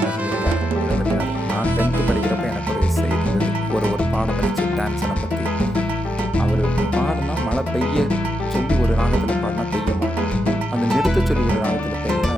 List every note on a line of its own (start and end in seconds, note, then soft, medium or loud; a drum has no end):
0.00 0.41 A2 medium
0.00 0.26 E3 medium
0.00 0.26 E4 medium
0.00 0.18 G4 medium
0.00 0.17 B4 loud
0.00 0.26 E5 medium
0.00 high conga soft
0.00 high timbale medium
0.00 long guiro medium
0.17 1.01 A4 medium
0.17 1.01 C5 loud
0.17 high conga soft
0.31 0.43 G3 medium
0.31 0.44 G4 medium
0.31 0.44 A4 medium
0.31 high conga medium
0.31 high timbale medium
0.31 short guiro medium
0.42 high timbale medium
0.46 0.87 E2 medium
0.46 0.70 E3 medium
0.46 0.70 E4 medium
0.46 0.71 E5 medium
0.46 high conga soft
0.46 short guiro medium
0.52 high timbale medium
0.61 high conga soft
0.61 low timbale medium
0.61 long guiro medium
0.71 low timbale medium
0.75 0.87 G3 medium
0.75 0.88 G4 medium
0.75 0.88 A4 medium
0.75 high conga soft
0.81 low timbale medium
0.90 1.58 A1 medium
0.90 1.02 G3 medium
0.90 1.03 G4 medium
0.90 1.03 A4 medium
0.90 high conga medium
0.90 low timbale medium
0.90 short guiro medium
1.05 1.17 E3 medium
1.05 1.17 E4 medium
1.05 1.18 E5 loud
1.05 high conga medium
1.05 short guiro medium
1.10 low timbale loud
1.19 1.47 C4 medium
1.19 low agogo loud
1.19 long guiro medium
1.34 1.58 G3 medium
1.34 1.59 G4 medium
1.34 1.59 A4 medium
1.34 high conga soft
1.49 1.64 D4 loud
1.49 high conga loud
1.49 low timbale medium
1.49 low agogo loud
1.49 short guiro medium
1.64 2.05 E1 loud
1.64 1.88 E3 medium
1.64 1.77 E4 loud
1.64 1.88 E4 medium
1.64 1.88 E5 medium
1.64 high conga soft
1.64 short guiro medium
1.78 1.85 E4 medium
1.78 high conga soft
1.78 low agogo medium
1.78 long guiro medium
1.93 2.17 G#3 medium
1.93 2.48 E4 loud
1.93 2.18 G#4 medium
1.93 2.18 B4 medium
1.93 high conga soft
2.08 2.76 D2 medium
2.08 high conga medium
2.08 low timbale medium
2.08 low agogo loud
2.08 short guiro medium
2.23 2.35 F3 medium
2.23 2.35 F4 loud
2.23 2.35 F5 loud
2.23 high conga medium
2.23 low agogo medium
2.23 short guiro medium
2.37 2.62 F3 medium
2.37 2.62 F4 medium
2.37 2.62 F5 medium
2.37 high conga soft
2.37 long guiro medium
2.52 high conga soft
2.52 low agogo medium
2.67 2.91 A3 medium
2.67 2.91 A4 medium
2.67 2.91 C5 medium
2.67 high conga medium
2.67 low timbale medium
2.67 low agogo loud
2.67 short guiro medium
2.81 3.22 E2 loud
2.81 high conga soft
2.81 short guiro medium
2.96 3.08 E3 medium
2.96 3.09 E4 medium
2.96 3.09 E5 medium
2.96 high conga soft
2.96 low agogo medium
2.96 long guiro medium
3.11 3.35 G#3 medium
3.11 3.35 G#4 medium
3.11 3.35 B4 medium
3.11 high conga soft
3.11 low agogo loud
3.25 3.93 A1 loud
3.25 high conga medium
3.25 low timbale medium
3.25 short guiro medium
3.40 3.64 E3 loud
3.40 3.64 E4 loud
3.40 3.64 E5 loud
3.40 high conga medium
3.40 low agogo medium
3.40 short guiro medium
3.55 high conga soft
3.55 low agogo loud
3.55 long guiro medium
3.70 3.94 G3 medium
3.70 3.94 G4 medium
3.70 3.94 A4 medium
3.70 high conga soft
3.84 high conga loud
3.84 low timbale medium
3.84 low agogo loud
3.84 short guiro medium
3.98 4.40 E1 loud
3.98 4.23 E3 medium
3.98 4.23 E4 medium
3.98 4.23 E5 medium
3.98 high conga soft
3.98 short guiro medium
4.13 high conga soft
4.13 low agogo medium
4.13 long guiro medium
4.28 4.52 G#3 medium
4.28 4.52 G#4 medium
4.28 4.52 B4 medium
4.28 high conga soft
4.42 5.10 D2 medium
4.42 high conga medium
4.42 low timbale medium
4.42 low agogo loud
4.42 short guiro medium
4.57 4.70 F3 loud
4.57 4.70 F4 loud
4.57 4.70 F5 loud
4.57 high conga medium
4.57 low agogo medium
4.57 short guiro medium
4.72 4.96 F3 medium
4.72 4.97 F4 medium
4.72 4.97 F5 medium
4.72 high conga soft
4.72 long guiro medium
4.87 high conga soft
4.87 low agogo medium
5.01 5.26 A3 medium
5.01 5.26 A4 medium
5.01 5.26 C5 medium
5.01 high conga medium
5.01 low timbale medium
5.01 low agogo loud
5.01 short guiro medium
5.16 5.57 E2 medium
5.16 high conga soft
5.16 short guiro medium
5.31 5.43 E3 medium
5.31 5.43 E4 medium
5.31 5.43 E5 medium
5.31 high conga soft
5.31 low agogo medium
5.31 long guiro medium
5.45 5.69 G#3 medium
5.45 5.70 G#4 medium
5.45 5.70 B4 medium
5.45 high conga soft
5.45 low agogo loud
5.60 6.28 A1 medium
5.60 high conga medium
5.60 low timbale medium
5.60 short guiro medium
5.75 5.99 E3 medium
5.75 5.99 E4 loud
5.75 6.00 E5 loud
5.75 high conga medium
5.75 low agogo medium
5.75 short guiro medium
5.89 high conga soft
5.89 low agogo loud
5.89 long guiro medium
6.04 6.29 G3 medium
6.04 6.29 G4 medium
6.04 6.29 A4 medium
6.04 high conga soft
6.19 high conga loud
6.19 low timbale medium
6.19 low agogo loud
6.19 short guiro medium
6.34 6.75 E1 loud
6.34 6.58 E3 medium
6.34 6.58 E4 medium
6.34 6.58 E5 medium
6.34 high conga soft
6.34 short guiro medium
6.48 high conga soft
6.48 low agogo medium
6.48 long guiro medium
6.63 6.87 G#3 medium
6.63 6.87 G#4 medium
6.63 6.88 B4 medium
6.63 high conga soft
6.77 7.46 D2 medium
6.77 high conga medium
6.77 low timbale medium
6.77 low agogo loud
6.77 short guiro medium
6.92 7.05 F3 loud
6.92 7.05 F4 loud
6.92 7.05 F5 loud
6.92 high conga medium
6.92 low agogo medium
6.92 short guiro medium
7.07 7.31 F3 medium
7.07 7.31 F4 medium
7.07 7.32 F5 medium
7.07 high conga soft
7.07 long guiro medium
7.22 high conga soft
7.22 low agogo medium
7.36 7.60 A3 medium
7.36 7.61 A4 medium
7.36 7.61 C5 medium
7.36 high conga medium
7.36 low timbale medium
7.36 low agogo loud
7.36 short guiro medium
7.51 7.92 E2 loud
7.51 high conga soft
7.51 short guiro medium
7.66 7.78 E3 medium
7.66 7.78 E4 medium
7.66 7.78 E5 medium
7.66 high conga soft
7.66 low agogo medium
7.66 long guiro medium
7.81 8.05 G#3 medium
7.81 8.05 G#4 medium
7.81 8.05 B4 medium
7.81 high conga soft
7.81 low agogo loud
7.95 8.64 A1 medium
7.95 high conga medium
7.95 low timbale medium
7.95 short guiro medium
8.10 8.34 E3 loud
8.10 8.35 E4 loud
8.10 8.35 E5 loud
8.10 high conga medium
8.10 low agogo medium
8.10 short guiro medium
8.24 high conga soft
8.24 low agogo loud
8.24 long guiro medium
8.40 8.64 G3 medium
8.40 8.64 G4 medium
8.40 8.64 A4 medium
8.40 high conga soft
8.54 high conga loud
8.54 low timbale medium
8.54 low agogo loud
8.54 short guiro medium
8.69 9.10 E1 loud
8.69 8.93 E3 loud
8.69 8.94 E4 medium
8.69 8.94 E5 medium
8.69 high conga soft
8.69 short guiro medium
8.84 high conga soft
8.84 low agogo medium
8.84 long guiro medium
8.98 9.23 G#3 medium
8.98 9.23 G#4 medium
8.98 9.23 B4 medium
8.98 high conga soft
9.13 9.81 D2 medium
9.13 high conga medium
9.13 low timbale medium
9.13 low agogo loud
9.13 short guiro medium
9.28 9.40 F3 loud
9.28 9.40 F4 medium
9.28 9.41 F5 loud
9.28 high conga medium
9.28 low agogo medium
9.28 short guiro medium
9.43 9.67 F3 medium
9.43 9.67 F4 medium
9.43 9.68 F5 medium
9.43 high conga soft
9.43 long guiro medium
9.58 high conga soft
9.58 low agogo medium
9.72 9.97 A3 medium
9.72 9.97 A4 medium
9.72 9.97 C5 medium
9.72 high conga medium
9.72 low timbale medium
9.72 low agogo loud
9.72 short guiro medium
9.87 10.28 E2 loud
9.87 high conga soft
9.87 high timbale loud
9.87 short guiro medium
10.02 10.14 E3 medium
10.02 10.14 E4 medium
10.02 10.14 E5 medium
10.02 high conga soft
10.02 high timbale medium
10.02 low agogo medium
10.02 long guiro medium
10.17 10.41 G#3 medium
10.17 10.41 G#4 medium
10.17 10.41 B4 medium
10.17 high conga soft
10.17 low timbale medium
10.17 low agogo loud
10.31 11.00 A1 medium
10.31 high conga medium
10.31 short guiro medium
10.46 10.58 E3 loud
10.46 10.58 E4 medium
10.46 10.59 E5 loud
10.46 high conga medium
10.46 low timbale loud
10.46 low agogo medium
10.46 short guiro medium
10.61 high conga soft
10.61 low agogo loud
10.61 long guiro medium
10.76 11.00 G3 medium
10.76 11.00 G4 medium
10.76 11.00 A4 medium
10.76 high conga soft
10.90 11.05 A4 medium
10.90 high conga loud
10.90 low timbale medium
10.90 low agogo loud
10.90 short guiro medium
11.05 11.46 E1 loud
11.05 11.30 E3 medium
11.05 11.30 E4 loud
11.05 11.46 B4 medium
11.05 11.30 E5 medium
11.05 high conga soft
11.05 short guiro medium
11.20 high conga soft
11.20 low agogo medium
11.20 long guiro medium
11.35 11.60 G#3 medium
11.35 11.60 G#4 medium
11.35 11.60 B4 medium
11.35 high conga soft
11.49 12.18 D2 medium
11.49 high conga medium
11.49 low timbale medium
11.49 low agogo loud
11.49 short guiro medium
11.64 11.77 D3 loud
11.64 11.77 D4 medium
11.64 11.77 D5 loud
11.64 high conga medium
11.64 low agogo medium
11.64 short guiro medium
11.79 12.03 D3 medium
11.79 12.04 D4 medium
11.79 12.04 D5 medium
11.79 high conga soft
11.79 long guiro medium
11.94 high conga soft
11.94 low agogo medium
12.09 12.33 F3 medium
12.09 12.33 F4 medium
12.09 12.34 A4 medium
12.09 12.23 C5 medium
12.09 high conga medium
12.09 low timbale medium
12.09 low agogo loud
12.09 short guiro medium
12.23 12.36 E2 loud
12.23 12.36 D5 medium
12.23 high conga soft
12.23 short guiro medium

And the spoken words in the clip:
என்ன செஞ்சுருக்கார் இருந்திருக்கார். நான் டென்த்து படிக்கிறப்ப எனக்கு ஒரு இசை இருந்தது. ஒரு ஒரு பாடம் இருந்துச்சு டான்சனை பற்றி அவர் பாடினா மழை பெய்ய சொல்லி ஒரு ராகத்தில் பாடினா பெய்யுமா? அந்த நிறுத்த சொல்லி ஒரு ராகத்தில் பெய்யுனா